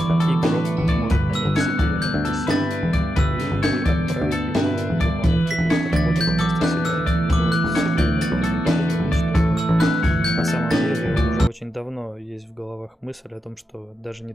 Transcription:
Already playing: E2 D3 G3 D4 D5 D6
0.10 E2
0.20 G3 A4, closed hi-hat
0.43 A2 D4 B4, snare, closed hi-hat
0.65 A3, closed hi-hat
0.77 A1 B3
0.88 A2 D5, kick, closed hi-hat
1.10 G1 G2 B4, kick, closed hi-hat
1.33 D3 E6, closed hi-hat
1.45 G1
1.56 B3 C#5, snare, closed hi-hat
1.60 F#6
1.78 E1 D3 D5, kick, closed hi-hat
2.02 D3 G6, closed hi-hat
2.14 D2
2.25 B3 A4, closed hi-hat
2.47 G2 E4 B4 A6, snare, closed hi-hat
2.71 D4, closed hi-hat
2.83 E1
2.93 G2 D5, kick, closed hi-hat
3.16 G1 G2 B4 E6, kick, closed hi-hat
3.39 D3, snare, closed hi-hat
3.52 G1
3.63 B3 C#5 G6, snare, closed hi-hat
3.85 E1 D3 D5, kick, closed hi-hat
4.07 D3, closed hi-hat
4.21 D2
4.31 B3 A4, closed hi-hat
4.55 G2 E4 B4, snare, closed hi-hat
4.77 D4, closed hi-hat
4.90 E1
4.98 G2 D5, kick, closed hi-hat
5.23 E1 E2 B4, kick, closed hi-hat
5.46 E3, closed hi-hat
5.51 B6
5.58 E1
5.70 F#3 C#5, snare, closed hi-hat
5.92 D2 E3 D5, kick, closed hi-hat
5.96 A6
6.16 B2, closed hi-hat
6.21 G6
6.27 B1
6.38 F#3 A4 D6, closed hi-hat
6.60 E2 D4 B4, snare, closed hi-hat
6.64 F#6
6.84 A3 E6, snare, closed hi-hat
6.96 D2
7.06 E2 D5, kick, closed hi-hat
7.29 E1 E2 B4 D6, kick, closed hi-hat
7.52 E3 F#6, closed hi-hat
7.64 E1
7.75 F#3 C#5, snare, closed hi-hat
7.97 D2 E3 D5 G6, kick, closed hi-hat
8.21 B2 A6, closed hi-hat
8.32 B1
8.42 F#3 A4, closed hi-hat
8.65 E2 D4 B4, snare, closed hi-hat
8.88 A3, closed hi-hat
9.00 G1
9.11 E2 D5, kick, closed hi-hat
9.34 A1 A2 A4, kick, closed hi-hat
9.57 E3 E6, closed hi-hat
9.69 A1
9.80 F#3 B4 F#6, snare, closed hi-hat
10.03 G1 E3 C#5, kick, snare, closed hi-hat
10.24 E2 G6, closed hi-hat
10.38 E2
10.48 A4, closed hi-hat
10.71 A2 G4 B4 A6, snare, closed hi-hat
10.95 C#4, closed hi-hat
11.06 G1
11.16 A2 D5, kick, closed hi-hat
11.40 A1 A2 A4 E6, kick, closed hi-hat

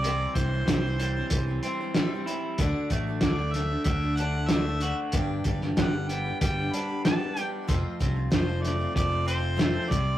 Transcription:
Already playing: C2 D5
0.03 C3 E3 G3 C4 E4 C5, closed hi-hat
0.34 C2 E3 G3 C4 E4 C5, kick, closed hi-hat
0.53 G3 C4 E4 C5
0.67 C2 C3 E3 G3 C4 E4 C5, kick, snare, closed hi-hat
0.84 G3 C4 E4 C5
0.99 G3, closed hi-hat
1.17 G3 C4 E4 C5
1.30 C2 E3, kick, closed hi-hat
1.48 G3 C4 E4 C5
1.63 G3 C4 E4 C5, closed hi-hat
1.80 G3 C4 E4 C5
1.94 C3 E3 G3 C4 E4 C5, snare, closed hi-hat
2.14 G3 C4 E4 C5
2.27 G3 C4 E4 C5, closed hi-hat
2.58 D2 D3 A3 D4 F#4, kick, closed hi-hat
2.62 D5
2.90 A1 A3 D4 F#4 D5, kick, closed hi-hat
3.07 D4 F#4 D5
3.21 D2 D3 A3 D4 F#4 D5, kick, snare, closed hi-hat
3.38 D4 F#4 D5
3.53 A3 E5, snare, closed hi-hat
3.70 D4 F#4 D5
3.84 D2 D3 E5, kick, closed hi-hat
4.02 D4 F#4 D5
4.16 A3 F#5, closed hi-hat
4.21 D4 F#4 D5
4.35 D4 F#4 D5
4.47 E5, snare, closed hi-hat
4.52 D3 A3 D4 F#4 D5
4.67 D4 F#4 D5
4.81 A3 D4 F#4 D5, closed hi-hat
5.12 G1 G2 G3 D4 G4 B4, kick, closed hi-hat
5.44 G1 D3 G3 D4 G4 B4, kick, closed hi-hat
5.61 D4 G4 B4, snare
5.76 G1 G3 D4 G4 B4 F#5, kick, snare, closed hi-hat
5.93 D4 G4 B4
6.08 B3 G5, closed hi-hat
6.25 D4 G4 B4
6.40 G1 G3 G5, kick, closed hi-hat
6.59 D4 G4 B4
6.73 G3 D4 G4 B4 B5, closed hi-hat
6.89 D4 G4 B4
7.05 G3 B3 D4 G4 B4 A5, snare, closed hi-hat
7.20 D4 G4 B4
7.37 G3 D4 G4 B4, closed hi-hat
7.67 F1 F2 F3 A3 C4 F4 C5, kick, closed hi-hat
8.00 C2 C3 A3 C4 F4 C5, kick, closed hi-hat
8.15 C4 F4 C5
8.31 F1 F3 A3 C4 F4 C5, kick, snare, closed hi-hat
8.49 C4 F4 C5
8.62 A3 D5, snare, closed hi-hat
8.79 C4 F4 C5
8.95 F1 F3 D5, kick, closed hi-hat
9.10 C4 F4 C5
9.25 A3 C4 F4 C5, closed hi-hat
9.40 C4 F4 C5
9.56 F3 A3 C4 F4 C5, snare, closed hi-hat
9.88 C2 C3 G3 C4 E4 C5 D5, kick, closed hi-hat

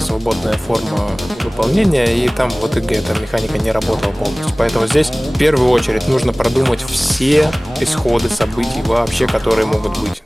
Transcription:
0.09 F2, kick, closed hi-hat, tambourine
0.20 closed hi-hat, tambourine
0.31 F1 F2, open hi-hat, ride, tambourine
0.42 F1 F3, closed hi-hat, tambourine
0.53 F1 F2, kick, clap, closed hi-hat, tambourine
0.64 C3, closed hi-hat, tambourine
0.75 F1 F3, open hi-hat, ride, tambourine
0.86 D#3, closed hi-hat, tambourine
0.97 F2, kick, closed hi-hat, tambourine
1.08 F1 F2, closed hi-hat, tambourine
1.19 F1 F2, open hi-hat, ride, tambourine
1.30 G#3, closed hi-hat, tambourine
1.41 F2, kick, clap, closed hi-hat, tambourine
1.52 C3, closed hi-hat, tambourine
1.63 D#1, open hi-hat, ride, tambourine
1.74 F1 D#3, closed hi-hat, tambourine
1.84 F2, kick, closed hi-hat, tambourine
1.96 closed hi-hat, tambourine
2.06 F1 F2, kick, open hi-hat, ride, tambourine
2.17 F1 G#2, closed hi-hat, tambourine
2.28 F1 G#3, kick, clap, closed hi-hat, tambourine
2.39 F2, closed hi-hat, tambourine
2.50 F1, open hi-hat, ride, tambourine
2.61 D#3, closed hi-hat, tambourine
2.72 F3, kick, closed hi-hat, tambourine
2.83 F1, closed hi-hat, tambourine
2.94 F1 F2, open hi-hat, ride, tambourine
3.05 F2, open hi-hat, tambourine
3.16 G2, kick, clap, closed hi-hat
3.27 closed hi-hat, tambourine
3.38 D#1, open hi-hat, ride, tambourine
3.49 F1 D#3, closed hi-hat, tambourine
3.60 F2, kick, closed hi-hat, tambourine
3.71 closed hi-hat, tambourine
3.81 F1 F2, open hi-hat, ride, tambourine
3.93 F1 F3, closed hi-hat, tambourine
4.03 F1 F2, kick, clap, closed hi-hat, tambourine
4.15 C3, closed hi-hat, tambourine
4.25 F1 F3, open hi-hat, ride, tambourine
4.36 D#3, closed hi-hat, tambourine
4.47 F2, kick, closed hi-hat, tambourine
4.58 F1 F2, closed hi-hat, tambourine
4.69 F1 F2, open hi-hat, ride, tambourine
4.80 G#3, closed hi-hat, tambourine
4.91 F2, kick, clap, closed hi-hat, tambourine
5.02 C3, closed hi-hat, tambourine
5.13 D#1, open hi-hat, ride, tambourine
5.24 F1 D#3, closed hi-hat, tambourine
5.35 F2, kick, closed hi-hat, tambourine
5.46 closed hi-hat, tambourine
5.57 F1 F2, kick, open hi-hat, ride, tambourine
5.68 F1 G#2, closed hi-hat, tambourine
5.79 F1 G#3, kick, clap, closed hi-hat, tambourine
5.90 F2, closed hi-hat, tambourine
6.01 F1, open hi-hat, ride, tambourine
6.12 D#3, closed hi-hat, tambourine
6.22 F3, kick, closed hi-hat, tambourine
6.34 F1, closed hi-hat, tambourine
6.44 F1 G#2, open hi-hat, ride, tambourine
6.55 F2, open hi-hat, tambourine
6.66 kick, clap, closed hi-hat, tambourine
6.77 C3, closed hi-hat, tambourine
6.88 D#1, open hi-hat, ride, tambourine
6.99 F1, closed hi-hat, tambourine
7.10 F2, kick, closed hi-hat, crash, ride, tambourine
7.21 open hi-hat, ride, tambourine
7.32 F1 F2, open hi-hat, ride, tambourine
7.43 F1 F3, closed hi-hat, ride, tambourine
7.54 F1 F2, kick, clap, closed hi-hat, ride, tambourine
7.65 C3, closed hi-hat, ride, tambourine
7.76 F1 F3, open hi-hat, ride, tambourine
7.87 D#3, closed hi-hat, ride, tambourine
7.97 F2, kick, closed hi-hat, ride, tambourine
8.09 F1 F2, closed hi-hat, ride, tambourine
8.19 F1 F2, open hi-hat, ride, tambourine
8.31 G#3, closed hi-hat, ride, tambourine
8.41 F2, kick, clap, closed hi-hat, ride, tambourine
8.52 C3, closed hi-hat, ride, tambourine
8.63 D#1, open hi-hat, ride, tambourine
8.74 F1 D#3, closed hi-hat, ride, tambourine
8.85 F2, kick, closed hi-hat, ride, tambourine
8.96 closed hi-hat, ride, tambourine
9.07 F1 F2, kick, open hi-hat, ride, tambourine
9.18 F1 G#2, closed hi-hat, ride, tambourine
9.29 F1 G#3, kick, clap, closed hi-hat, ride, tambourine
9.40 F2, closed hi-hat, ride, tambourine
9.51 F1, open hi-hat, ride, tambourine
9.62 D#3, closed hi-hat, ride, tambourine
9.73 F3, kick, closed hi-hat, ride, tambourine
9.84 F1, closed hi-hat, ride, tambourine
9.95 F1 F2, open hi-hat, ride, tambourine
10.06 F2, closed hi-hat, ride, tambourine

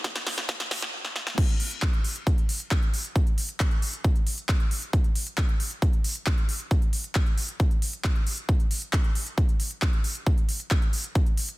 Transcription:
0.04 kick, snare, closed hi-hat
0.16 snare, closed hi-hat
0.27 snare, open hi-hat
0.38 snare
0.49 kick, snare, closed hi-hat
0.60 snare, closed hi-hat
0.71 kick, snare, open hi-hat
0.82 snare
1.05 snare
1.16 snare
1.27 snare
1.38 kick, closed hi-hat, crash
1.49 closed hi-hat
1.60 open hi-hat
1.71 closed hi-hat
1.82 kick, clap, closed hi-hat
1.93 closed hi-hat
2.04 open hi-hat
2.16 closed hi-hat
2.27 kick, closed hi-hat
2.38 closed hi-hat
2.49 open hi-hat
2.60 closed hi-hat
2.71 kick, clap, closed hi-hat
2.83 closed hi-hat
2.94 open hi-hat
3.05 closed hi-hat
3.16 kick, closed hi-hat
3.27 closed hi-hat
3.38 open hi-hat
3.49 closed hi-hat
3.60 kick, clap, closed hi-hat
3.71 closed hi-hat
3.82 open hi-hat
3.93 closed hi-hat
4.04 kick, closed hi-hat
4.16 closed hi-hat
4.27 open hi-hat
4.38 closed hi-hat
4.49 kick, clap, closed hi-hat
4.60 closed hi-hat
4.71 open hi-hat
4.82 closed hi-hat
4.93 kick, closed hi-hat
5.04 closed hi-hat
5.16 open hi-hat
5.27 closed hi-hat
5.38 kick, clap, closed hi-hat
5.49 closed hi-hat
5.60 open hi-hat
5.71 closed hi-hat
5.82 kick, closed hi-hat
5.93 closed hi-hat
6.04 open hi-hat
6.15 closed hi-hat
6.27 kick, clap, closed hi-hat
6.38 closed hi-hat
6.49 open hi-hat
6.60 closed hi-hat
6.71 kick, closed hi-hat
6.82 closed hi-hat
6.93 open hi-hat
7.04 closed hi-hat
7.15 kick, clap, closed hi-hat
7.26 closed hi-hat
7.38 open hi-hat
7.49 closed hi-hat
7.60 kick, closed hi-hat
7.71 closed hi-hat
7.82 open hi-hat
7.93 closed hi-hat
8.04 kick, clap, closed hi-hat
8.16 closed hi-hat
8.27 open hi-hat
8.38 closed hi-hat
8.49 kick, closed hi-hat
8.60 closed hi-hat
8.71 open hi-hat
8.82 closed hi-hat
8.93 kick, clap, closed hi-hat
9.04 closed hi-hat
9.15 open hi-hat
9.27 closed hi-hat
9.38 kick, closed hi-hat
9.49 closed hi-hat
9.60 open hi-hat
9.71 closed hi-hat
9.82 kick, clap, closed hi-hat
9.93 closed hi-hat
10.04 open hi-hat
10.15 closed hi-hat
10.26 kick, closed hi-hat
10.38 closed hi-hat
10.49 open hi-hat
10.60 closed hi-hat
10.71 kick, clap, closed hi-hat
10.82 closed hi-hat
10.93 open hi-hat
11.04 closed hi-hat
11.15 kick, closed hi-hat
11.26 closed hi-hat
11.37 open hi-hat
11.49 closed hi-hat

